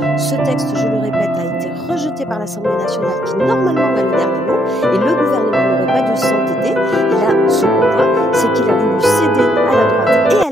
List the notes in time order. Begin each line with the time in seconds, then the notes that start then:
Already playing: D4 F4
0.02 D3 E5
0.38 C3 D4 E4 D5
0.75 C3 E5
1.13 F3 C4 F4 E5
1.52 F3
1.89 F3 F5
2.28 F3
2.64 F3 A4 C5
2.84 A#4 D5
3.02 F3 A4 C5
3.23 G4 A#4
3.40 C3 G4 C5
3.76 G3 C4 E4 C5 E5
3.96 A4 C5
4.13 G3 C4 E4 B4 D5
4.48 G3 C4 E4 A4 C5
4.83 B2 B4 D5
5.01 A4 C5
5.18 G3 D4 B4 D5
5.53 C3 C5 E5
5.88 E3 G3 C4 E5 G5
6.22 E3 G3 C4 C5 E5
6.58 E3 G3 C4
6.76 G4 B4
6.92 E3 G3 C4 E4 G4
7.12 F4 A4
7.28 E3 G3 C4 E4 G4
7.46 D4 F4
7.63 A2 E4 A4
7.82 G4 B4
7.98 E3 C4 E4 A4 C5
8.17 F4 A4
8.33 E3 C4 E4 G4 B4
8.69 E3 C4 E4 F4 A4
9.03 G#2 G#4 B4
9.39 E3 B3 E4 G#4 B4
9.57 B4 D5
9.72 A2 A4 C5
10.07 E3 A3 C4 C5 E5
10.25 B4 D5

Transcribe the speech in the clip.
Ce texte, je le répète, a été rejeté par l'Assemblée nationale, qui normalement a le dernier mot, et le gouvernement n'aurait pas dû s'entêter. Et là, ce qu'on voit, c'est qu'il a voulu céder à la droite et à